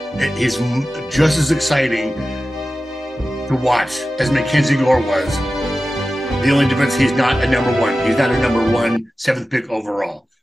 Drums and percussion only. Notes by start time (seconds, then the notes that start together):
1.15 taiko
3.20 taiko
4.23 taiko mid
4.58 taiko mid
4.94 taiko low
5.28 taiko
6.30 taiko
6.65 taiko low-mid
6.99 taiko low-mid
7.33 taiko
8.33 taiko
8.67 taiko low-mid